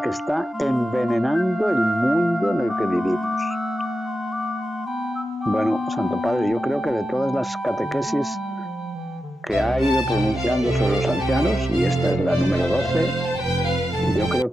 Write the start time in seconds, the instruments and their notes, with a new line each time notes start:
Already playing: clarinet D4, cor anglais F5, flute D6
0.53 clarinet A3, cor anglais F5, flute C6
1.08 flute C6
1.35 flute G6
1.61 flute F6
2.43 flute E6
2.69 cor anglais F#5, flute D6
2.96 flute C6
3.23 flute D6
3.50 flute E6
3.78 flute D6
4.06 flute C6
4.32 flute D6
4.61 flute C6
4.86 clarinet B3, cor anglais G5, flute B5
5.15 flute E6
5.41 cor anglais G5, flute D6
5.70 flute C6
5.96 cor anglais G5, flute B5
6.26 flute A5
6.54 clarinet A3, cor anglais G5, flute G5
6.87 flute A5
7.14 clarinet G3, cor anglais G5, flute B5
7.77 clarinet D3
8.06 clarinet A3
8.34 clarinet G3
8.65 clarinet F3
8.94 clarinet E3
9.22 clarinet D3
9.52 double bass section C2, cello section C3, violin section E5
9.81 violin section A5
10.08 double bass section C2, cello section C3, violin section G5
10.36 violin section F5
10.50 violin section D5
10.64 double bass section C2, cello section C3, viola section A4, violin section E5
10.78 violin section G5
10.91 violin section F5
11.06 violin section A5
11.19 double bass section C2, cello section C3, viola section G4, violin section G5
11.47 violin section E5
11.74 double bass section F1, cello section F2, viola section A4, violin section F5
12.00 violin section F5
12.29 double bass section F1, cello section F2, viola section C5, violin section D5
12.55 violin section E5
12.82 double bass section F1, cello section F2, violin section F5
13.23 violin section A5
13.38 double bass section F1, cello section F2, viola section B4, violin section G5
13.65 violin section F5
13.92 double bass section F1, cello section F2, viola section A4, violin section A5
14.20 violin section G5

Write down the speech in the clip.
que está envenenando el mundo en el que vivimos. Bueno, Santo Padre, yo creo que de todas las catequesis que ha ido pronunciando sobre los ancianos, y esta es la número 12, yo creo